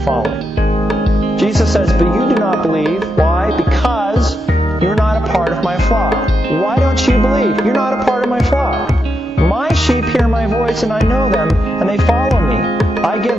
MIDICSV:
0, 0, Header, 1, 5, 480
1, 0, Start_track
1, 0, Key_signature, -4, "minor"
1, 0, Tempo, 652174
1, 423, Time_signature, 4, 2, 24, 8
1, 9845, End_track
2, 0, Start_track
2, 0, Title_t, "Clean electric guitar"
2, 0, Program_c, 0, 27
2, 0, Note_on_c, 0, 51, 81
2, 0, Note_on_c, 0, 58, 61
2, 0, Note_on_c, 0, 63, 59
2, 0, Note_on_c, 0, 67, 68
2, 180, Note_off_c, 0, 63, 0
2, 183, Note_on_c, 0, 61, 60
2, 302, Note_off_c, 0, 61, 0
2, 302, Note_on_c, 0, 63, 51
2, 422, Note_on_c, 0, 56, 83
2, 471, Note_off_c, 0, 58, 0
2, 471, Note_off_c, 0, 63, 0
2, 471, Note_off_c, 0, 67, 0
2, 662, Note_on_c, 0, 61, 63
2, 684, Note_off_c, 0, 51, 0
2, 782, Note_off_c, 0, 61, 0
2, 782, Note_on_c, 0, 63, 50
2, 902, Note_on_c, 0, 60, 63
2, 1133, Note_off_c, 0, 63, 0
2, 1142, Note_on_c, 0, 63, 59
2, 1379, Note_off_c, 0, 56, 0
2, 1382, Note_on_c, 0, 56, 86
2, 1430, Note_off_c, 0, 60, 0
2, 1619, Note_off_c, 0, 63, 0
2, 1622, Note_on_c, 0, 65, 62
2, 1862, Note_on_c, 0, 75, 66
2, 2102, Note_on_c, 0, 72, 58
2, 2390, Note_off_c, 0, 65, 0
2, 2390, Note_off_c, 0, 72, 0
2, 2391, Note_off_c, 0, 56, 0
2, 2583, Note_on_c, 0, 63, 61
2, 2822, Note_on_c, 0, 61, 65
2, 2844, Note_off_c, 0, 75, 0
2, 3060, Note_off_c, 0, 63, 0
2, 3063, Note_on_c, 0, 63, 61
2, 3303, Note_on_c, 0, 51, 84
2, 3351, Note_off_c, 0, 61, 0
2, 3541, Note_on_c, 0, 58, 60
2, 3782, Note_on_c, 0, 67, 69
2, 4019, Note_off_c, 0, 63, 0
2, 4022, Note_on_c, 0, 61, 60
2, 4143, Note_off_c, 0, 61, 0
2, 4143, Note_on_c, 0, 63, 50
2, 4263, Note_on_c, 0, 56, 81
2, 4310, Note_off_c, 0, 58, 0
2, 4311, Note_off_c, 0, 63, 0
2, 4311, Note_off_c, 0, 67, 0
2, 4502, Note_on_c, 0, 61, 65
2, 4524, Note_off_c, 0, 51, 0
2, 4623, Note_off_c, 0, 61, 0
2, 4623, Note_on_c, 0, 63, 52
2, 4742, Note_on_c, 0, 60, 64
2, 4972, Note_off_c, 0, 63, 0
2, 4981, Note_on_c, 0, 63, 56
2, 5220, Note_off_c, 0, 56, 0
2, 5223, Note_on_c, 0, 56, 81
2, 5271, Note_off_c, 0, 60, 0
2, 5460, Note_off_c, 0, 63, 0
2, 5463, Note_on_c, 0, 65, 60
2, 5703, Note_on_c, 0, 75, 69
2, 5943, Note_on_c, 0, 72, 61
2, 6231, Note_off_c, 0, 56, 0
2, 6231, Note_off_c, 0, 65, 0
2, 6231, Note_off_c, 0, 72, 0
2, 6423, Note_on_c, 0, 63, 64
2, 6663, Note_on_c, 0, 61, 66
2, 6685, Note_off_c, 0, 75, 0
2, 6902, Note_off_c, 0, 63, 0
2, 6905, Note_on_c, 0, 63, 59
2, 7142, Note_on_c, 0, 51, 81
2, 7191, Note_off_c, 0, 61, 0
2, 7383, Note_on_c, 0, 58, 59
2, 7624, Note_on_c, 0, 67, 66
2, 7859, Note_off_c, 0, 63, 0
2, 7862, Note_on_c, 0, 63, 62
2, 8102, Note_on_c, 0, 56, 85
2, 8151, Note_off_c, 0, 58, 0
2, 8151, Note_off_c, 0, 67, 0
2, 8339, Note_off_c, 0, 63, 0
2, 8342, Note_on_c, 0, 63, 64
2, 8583, Note_on_c, 0, 60, 61
2, 8820, Note_off_c, 0, 63, 0
2, 8823, Note_on_c, 0, 63, 59
2, 9060, Note_off_c, 0, 56, 0
2, 9063, Note_on_c, 0, 56, 81
2, 9111, Note_off_c, 0, 60, 0
2, 9300, Note_off_c, 0, 63, 0
2, 9303, Note_on_c, 0, 65, 61
2, 9325, Note_off_c, 0, 51, 0
2, 9545, Note_on_c, 0, 75, 68
2, 9785, Note_on_c, 0, 72, 63
2, 9845, Note_off_c, 0, 56, 0
2, 9845, Note_off_c, 0, 65, 0
2, 9845, Note_off_c, 0, 72, 0
2, 9845, Note_off_c, 0, 75, 0
2, 9845, End_track
3, 0, Start_track
3, 0, Title_t, "Tonewheel organ"
3, 0, Program_c, 1, 16
3, 60, Note_on_c, 1, 51, 71
3, 62, Note_on_c, 1, 55, 66
3, 64, Note_on_c, 1, 58, 65
3, 65, Note_on_c, 1, 67, 80
3, 152, Note_off_c, 1, 51, 0
3, 153, Note_off_c, 1, 55, 0
3, 154, Note_off_c, 1, 58, 0
3, 154, Note_off_c, 1, 67, 0
3, 421, Note_on_c, 1, 51, 91
3, 423, Note_on_c, 1, 56, 85
3, 424, Note_on_c, 1, 60, 83
3, 425, Note_on_c, 1, 68, 98
3, 1085, Note_off_c, 1, 51, 0
3, 1085, Note_off_c, 1, 56, 0
3, 1086, Note_off_c, 1, 60, 0
3, 1087, Note_off_c, 1, 68, 0
3, 1141, Note_on_c, 1, 51, 74
3, 1141, Note_on_c, 1, 56, 66
3, 1142, Note_on_c, 1, 60, 65
3, 1144, Note_on_c, 1, 68, 84
3, 1363, Note_off_c, 1, 51, 0
3, 1363, Note_off_c, 1, 56, 0
3, 1364, Note_off_c, 1, 60, 0
3, 1364, Note_off_c, 1, 68, 0
3, 1380, Note_on_c, 1, 53, 93
3, 1382, Note_on_c, 1, 60, 82
3, 1383, Note_on_c, 1, 63, 84
3, 1385, Note_on_c, 1, 68, 99
3, 1934, Note_off_c, 1, 53, 0
3, 1935, Note_off_c, 1, 60, 0
3, 1935, Note_off_c, 1, 63, 0
3, 1936, Note_off_c, 1, 68, 0
3, 1980, Note_on_c, 1, 53, 70
3, 1981, Note_on_c, 1, 60, 65
3, 1983, Note_on_c, 1, 63, 64
3, 1983, Note_on_c, 1, 68, 75
3, 2072, Note_off_c, 1, 53, 0
3, 2072, Note_off_c, 1, 60, 0
3, 2074, Note_off_c, 1, 63, 0
3, 2074, Note_off_c, 1, 68, 0
3, 2338, Note_on_c, 1, 53, 94
3, 2339, Note_on_c, 1, 61, 82
3, 2341, Note_on_c, 1, 63, 82
3, 2343, Note_on_c, 1, 68, 100
3, 2672, Note_off_c, 1, 53, 0
3, 2672, Note_off_c, 1, 61, 0
3, 2673, Note_off_c, 1, 63, 0
3, 2674, Note_off_c, 1, 68, 0
3, 2700, Note_on_c, 1, 53, 75
3, 2701, Note_on_c, 1, 61, 71
3, 2703, Note_on_c, 1, 63, 68
3, 2705, Note_on_c, 1, 68, 82
3, 2792, Note_off_c, 1, 53, 0
3, 2793, Note_off_c, 1, 61, 0
3, 2793, Note_off_c, 1, 63, 0
3, 2794, Note_off_c, 1, 68, 0
3, 3059, Note_on_c, 1, 53, 75
3, 3061, Note_on_c, 1, 61, 69
3, 3062, Note_on_c, 1, 63, 68
3, 3063, Note_on_c, 1, 68, 85
3, 3151, Note_off_c, 1, 53, 0
3, 3152, Note_off_c, 1, 61, 0
3, 3153, Note_off_c, 1, 63, 0
3, 3154, Note_off_c, 1, 68, 0
3, 3300, Note_on_c, 1, 55, 93
3, 3302, Note_on_c, 1, 58, 86
3, 3303, Note_on_c, 1, 63, 83
3, 3305, Note_on_c, 1, 70, 97
3, 3522, Note_off_c, 1, 55, 0
3, 3524, Note_off_c, 1, 58, 0
3, 3524, Note_off_c, 1, 63, 0
3, 3525, Note_off_c, 1, 70, 0
3, 3539, Note_on_c, 1, 55, 74
3, 3541, Note_on_c, 1, 58, 65
3, 3543, Note_on_c, 1, 63, 64
3, 3544, Note_on_c, 1, 70, 80
3, 3632, Note_off_c, 1, 55, 0
3, 3632, Note_off_c, 1, 58, 0
3, 3633, Note_off_c, 1, 63, 0
3, 3634, Note_off_c, 1, 70, 0
3, 3900, Note_on_c, 1, 55, 71
3, 3902, Note_on_c, 1, 58, 64
3, 3903, Note_on_c, 1, 63, 62
3, 3904, Note_on_c, 1, 70, 76
3, 3992, Note_off_c, 1, 55, 0
3, 3993, Note_off_c, 1, 58, 0
3, 3993, Note_off_c, 1, 63, 0
3, 3994, Note_off_c, 1, 70, 0
3, 4261, Note_on_c, 1, 56, 87
3, 4262, Note_on_c, 1, 60, 82
3, 4264, Note_on_c, 1, 63, 81
3, 4265, Note_on_c, 1, 72, 99
3, 4924, Note_off_c, 1, 56, 0
3, 4925, Note_off_c, 1, 60, 0
3, 4926, Note_off_c, 1, 63, 0
3, 4927, Note_off_c, 1, 72, 0
3, 4981, Note_on_c, 1, 56, 72
3, 4981, Note_on_c, 1, 60, 70
3, 4984, Note_on_c, 1, 63, 66
3, 4985, Note_on_c, 1, 72, 82
3, 5203, Note_off_c, 1, 56, 0
3, 5203, Note_off_c, 1, 60, 0
3, 5204, Note_off_c, 1, 63, 0
3, 5205, Note_off_c, 1, 72, 0
3, 5222, Note_on_c, 1, 56, 91
3, 5223, Note_on_c, 1, 63, 82
3, 5225, Note_on_c, 1, 65, 85
3, 5226, Note_on_c, 1, 72, 97
3, 5774, Note_off_c, 1, 56, 0
3, 5775, Note_off_c, 1, 63, 0
3, 5776, Note_off_c, 1, 65, 0
3, 5777, Note_off_c, 1, 72, 0
3, 5820, Note_on_c, 1, 56, 69
3, 5822, Note_on_c, 1, 63, 64
3, 5824, Note_on_c, 1, 65, 64
3, 5825, Note_on_c, 1, 72, 75
3, 5912, Note_off_c, 1, 56, 0
3, 5913, Note_off_c, 1, 63, 0
3, 5914, Note_off_c, 1, 65, 0
3, 5915, Note_off_c, 1, 72, 0
3, 6180, Note_on_c, 1, 56, 93
3, 6181, Note_on_c, 1, 63, 82
3, 6183, Note_on_c, 1, 65, 86
3, 6185, Note_on_c, 1, 73, 94
3, 6513, Note_off_c, 1, 56, 0
3, 6513, Note_off_c, 1, 63, 0
3, 6514, Note_off_c, 1, 65, 0
3, 6515, Note_off_c, 1, 73, 0
3, 6540, Note_on_c, 1, 56, 78
3, 6542, Note_on_c, 1, 63, 67
3, 6543, Note_on_c, 1, 65, 69
3, 6544, Note_on_c, 1, 73, 84
3, 6632, Note_off_c, 1, 56, 0
3, 6633, Note_off_c, 1, 63, 0
3, 6633, Note_off_c, 1, 65, 0
3, 6634, Note_off_c, 1, 73, 0
3, 6898, Note_on_c, 1, 56, 76
3, 6900, Note_on_c, 1, 63, 65
3, 6902, Note_on_c, 1, 65, 67
3, 6904, Note_on_c, 1, 73, 78
3, 6991, Note_off_c, 1, 56, 0
3, 6992, Note_off_c, 1, 63, 0
3, 6993, Note_off_c, 1, 65, 0
3, 6994, Note_off_c, 1, 73, 0
3, 7138, Note_on_c, 1, 58, 91
3, 7140, Note_on_c, 1, 63, 82
3, 7141, Note_on_c, 1, 67, 87
3, 7143, Note_on_c, 1, 75, 105
3, 7361, Note_off_c, 1, 58, 0
3, 7362, Note_off_c, 1, 63, 0
3, 7363, Note_off_c, 1, 67, 0
3, 7364, Note_off_c, 1, 75, 0
3, 7377, Note_on_c, 1, 58, 72
3, 7379, Note_on_c, 1, 63, 64
3, 7380, Note_on_c, 1, 67, 62
3, 7380, Note_on_c, 1, 75, 75
3, 7470, Note_off_c, 1, 58, 0
3, 7471, Note_off_c, 1, 63, 0
3, 7472, Note_off_c, 1, 67, 0
3, 7472, Note_off_c, 1, 75, 0
3, 7737, Note_on_c, 1, 58, 69
3, 7739, Note_on_c, 1, 63, 63
3, 7741, Note_on_c, 1, 67, 69
3, 7742, Note_on_c, 1, 75, 80
3, 7831, Note_off_c, 1, 58, 0
3, 7832, Note_off_c, 1, 63, 0
3, 7832, Note_off_c, 1, 67, 0
3, 7833, Note_off_c, 1, 75, 0
3, 8098, Note_on_c, 1, 60, 86
3, 8099, Note_on_c, 1, 63, 83
3, 8102, Note_on_c, 1, 68, 79
3, 8102, Note_on_c, 1, 75, 101
3, 8763, Note_off_c, 1, 60, 0
3, 8763, Note_off_c, 1, 63, 0
3, 8765, Note_off_c, 1, 68, 0
3, 8765, Note_off_c, 1, 75, 0
3, 8821, Note_on_c, 1, 60, 72
3, 8823, Note_on_c, 1, 63, 68
3, 8825, Note_on_c, 1, 68, 66
3, 8825, Note_on_c, 1, 75, 83
3, 9043, Note_off_c, 1, 60, 0
3, 9044, Note_off_c, 1, 63, 0
3, 9045, Note_off_c, 1, 68, 0
3, 9045, Note_off_c, 1, 75, 0
3, 9061, Note_on_c, 1, 60, 90
3, 9063, Note_on_c, 1, 65, 81
3, 9063, Note_on_c, 1, 68, 83
3, 9066, Note_on_c, 1, 75, 104
3, 9614, Note_off_c, 1, 60, 0
3, 9615, Note_off_c, 1, 65, 0
3, 9615, Note_off_c, 1, 68, 0
3, 9617, Note_off_c, 1, 75, 0
3, 9663, Note_on_c, 1, 60, 70
3, 9663, Note_on_c, 1, 65, 66
3, 9665, Note_on_c, 1, 68, 65
3, 9667, Note_on_c, 1, 75, 81
3, 9753, Note_off_c, 1, 60, 0
3, 9754, Note_off_c, 1, 65, 0
3, 9755, Note_off_c, 1, 68, 0
3, 9755, Note_off_c, 1, 75, 0
3, 9845, End_track
4, 0, Start_track
4, 0, Title_t, "808-style bass"
4, 0, Program_c, 2, 38
4, 0, Note_on_c, 2, 36, 88
4, 183, Note_on_c, 2, 34, 94
4, 194, Note_off_c, 2, 36, 0
4, 377, Note_off_c, 2, 34, 0
4, 424, Note_on_c, 2, 32, 105
4, 713, Note_off_c, 2, 32, 0
4, 783, Note_on_c, 2, 32, 81
4, 880, Note_off_c, 2, 32, 0
4, 1142, Note_on_c, 2, 39, 93
4, 1336, Note_off_c, 2, 39, 0
4, 1381, Note_on_c, 2, 32, 95
4, 1575, Note_off_c, 2, 32, 0
4, 2341, Note_on_c, 2, 37, 103
4, 2632, Note_off_c, 2, 37, 0
4, 2702, Note_on_c, 2, 36, 88
4, 2896, Note_off_c, 2, 36, 0
4, 3062, Note_on_c, 2, 37, 89
4, 3159, Note_off_c, 2, 37, 0
4, 3301, Note_on_c, 2, 39, 94
4, 3592, Note_off_c, 2, 39, 0
4, 3662, Note_on_c, 2, 36, 89
4, 4021, Note_on_c, 2, 34, 94
4, 4032, Note_off_c, 2, 36, 0
4, 4215, Note_off_c, 2, 34, 0
4, 4262, Note_on_c, 2, 32, 102
4, 4552, Note_off_c, 2, 32, 0
4, 4623, Note_on_c, 2, 32, 82
4, 4720, Note_off_c, 2, 32, 0
4, 4983, Note_on_c, 2, 39, 91
4, 5176, Note_off_c, 2, 39, 0
4, 5224, Note_on_c, 2, 32, 95
4, 5417, Note_off_c, 2, 32, 0
4, 6183, Note_on_c, 2, 37, 109
4, 6473, Note_off_c, 2, 37, 0
4, 6545, Note_on_c, 2, 36, 84
4, 6738, Note_off_c, 2, 36, 0
4, 6901, Note_on_c, 2, 37, 86
4, 6999, Note_off_c, 2, 37, 0
4, 7141, Note_on_c, 2, 39, 93
4, 7432, Note_off_c, 2, 39, 0
4, 7502, Note_on_c, 2, 36, 92
4, 7863, Note_on_c, 2, 34, 93
4, 7874, Note_off_c, 2, 36, 0
4, 8056, Note_off_c, 2, 34, 0
4, 8103, Note_on_c, 2, 32, 105
4, 8393, Note_off_c, 2, 32, 0
4, 8465, Note_on_c, 2, 32, 85
4, 8561, Note_off_c, 2, 32, 0
4, 8823, Note_on_c, 2, 39, 97
4, 9016, Note_off_c, 2, 39, 0
4, 9061, Note_on_c, 2, 32, 101
4, 9255, Note_off_c, 2, 32, 0
4, 9845, End_track
5, 0, Start_track
5, 0, Title_t, "Drums"
5, 183, Note_on_c, 9, 37, 92
5, 257, Note_off_c, 9, 37, 0
5, 663, Note_on_c, 9, 37, 98
5, 737, Note_off_c, 9, 37, 0
5, 1742, Note_on_c, 9, 37, 97
5, 1815, Note_off_c, 9, 37, 0
5, 1863, Note_on_c, 9, 37, 86
5, 1936, Note_off_c, 9, 37, 0
5, 2103, Note_on_c, 9, 37, 91
5, 2177, Note_off_c, 9, 37, 0
5, 2222, Note_on_c, 9, 37, 89
5, 2296, Note_off_c, 9, 37, 0
5, 3663, Note_on_c, 9, 37, 102
5, 3736, Note_off_c, 9, 37, 0
5, 4023, Note_on_c, 9, 37, 87
5, 4097, Note_off_c, 9, 37, 0
5, 4504, Note_on_c, 9, 37, 100
5, 4577, Note_off_c, 9, 37, 0
5, 5582, Note_on_c, 9, 37, 99
5, 5656, Note_off_c, 9, 37, 0
5, 5703, Note_on_c, 9, 37, 89
5, 5777, Note_off_c, 9, 37, 0
5, 5943, Note_on_c, 9, 37, 90
5, 6017, Note_off_c, 9, 37, 0
5, 6062, Note_on_c, 9, 37, 90
5, 6136, Note_off_c, 9, 37, 0
5, 6183, Note_on_c, 9, 36, 105
5, 6256, Note_off_c, 9, 36, 0
5, 6545, Note_on_c, 9, 36, 86
5, 6618, Note_off_c, 9, 36, 0
5, 7141, Note_on_c, 9, 36, 97
5, 7215, Note_off_c, 9, 36, 0
5, 7502, Note_on_c, 9, 37, 102
5, 7576, Note_off_c, 9, 37, 0
5, 7863, Note_on_c, 9, 37, 90
5, 7937, Note_off_c, 9, 37, 0
5, 8103, Note_on_c, 9, 36, 105
5, 8177, Note_off_c, 9, 36, 0
5, 8344, Note_on_c, 9, 37, 101
5, 8417, Note_off_c, 9, 37, 0
5, 8465, Note_on_c, 9, 36, 89
5, 8538, Note_off_c, 9, 36, 0
5, 9061, Note_on_c, 9, 36, 93
5, 9134, Note_off_c, 9, 36, 0
5, 9423, Note_on_c, 9, 36, 81
5, 9423, Note_on_c, 9, 37, 102
5, 9496, Note_off_c, 9, 36, 0
5, 9496, Note_off_c, 9, 37, 0
5, 9544, Note_on_c, 9, 37, 86
5, 9617, Note_off_c, 9, 37, 0
5, 9783, Note_on_c, 9, 37, 89
5, 9845, Note_off_c, 9, 37, 0
5, 9845, End_track
0, 0, End_of_file